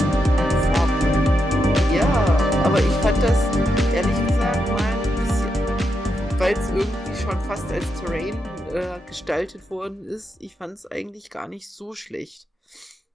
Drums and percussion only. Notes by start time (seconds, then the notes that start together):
0.00 closed hi-hat, high tom
0.13 closed hi-hat
0.25 kick, closed hi-hat
0.38 closed hi-hat, high tom
0.50 closed hi-hat
0.63 closed hi-hat
0.76 kick, snare, clap, closed hi-hat
0.88 closed hi-hat
1.01 closed hi-hat
1.13 closed hi-hat
1.26 kick, closed hi-hat
1.39 closed hi-hat
1.51 closed hi-hat
1.64 closed hi-hat
1.76 kick, snare, clap, closed hi-hat
1.89 closed hi-hat
2.02 closed hi-hat, high tom
2.14 closed hi-hat
2.27 kick, closed hi-hat
2.40 closed hi-hat
2.52 closed hi-hat
2.65 closed hi-hat, high tom
2.77 kick, snare, clap, closed hi-hat
2.90 snare, closed hi-hat
3.03 closed hi-hat
3.15 closed hi-hat
3.28 kick, closed hi-hat
3.40 closed hi-hat
3.53 closed hi-hat
3.66 closed hi-hat
3.78 kick, snare, clap, closed hi-hat
3.91 closed hi-hat
4.03 closed hi-hat, high tom
4.16 closed hi-hat
4.29 kick, closed hi-hat
4.41 closed hi-hat, high tom
4.54 closed hi-hat
4.66 closed hi-hat
4.79 kick, snare, clap, closed hi-hat
4.92 closed hi-hat
5.04 closed hi-hat
5.17 closed hi-hat
5.29 kick, closed hi-hat
5.42 closed hi-hat
5.55 closed hi-hat
5.67 closed hi-hat
5.80 kick, snare, clap, closed hi-hat
5.93 closed hi-hat
6.05 closed hi-hat, high tom
6.18 closed hi-hat
6.30 kick, closed hi-hat
6.43 closed hi-hat
6.56 closed hi-hat
6.68 closed hi-hat, high tom
6.81 kick, snare, clap, closed hi-hat
6.93 snare, closed hi-hat
7.06 closed hi-hat
7.19 closed hi-hat
7.31 kick, closed hi-hat
7.44 closed hi-hat
7.56 closed hi-hat
7.69 closed hi-hat
7.82 kick, snare, clap, closed hi-hat
7.94 closed hi-hat
8.07 closed hi-hat, high tom
8.20 closed hi-hat
8.32 kick, closed hi-hat
8.45 closed hi-hat, high tom
8.57 closed hi-hat
8.70 closed hi-hat
8.82 kick, snare, clap, closed hi-hat
8.95 closed hi-hat
9.08 closed hi-hat
9.20 closed hi-hat
9.33 kick, closed hi-hat
9.46 closed hi-hat
9.58 clap, closed hi-hat
9.71 closed hi-hat
9.83 kick, snare, clap, closed hi-hat
9.96 closed hi-hat
10.09 closed hi-hat, high tom
10.21 closed hi-hat
10.34 kick, closed hi-hat
10.46 kick, closed hi-hat
10.59 closed hi-hat, high tom
10.72 closed hi-hat, high tom
10.84 kick, snare, clap, closed hi-hat
10.97 snare, closed hi-hat
11.09 closed hi-hat
11.22 closed hi-hat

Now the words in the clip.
Ein Farbrack. Yippie. Ja, aber ich fand das ehrlich gesagt mal ein bisschen, weil es irgendwie schon fast als Terrain äh, gestaltet worden ist. Ich fand es eigentlich gar nicht so schlecht.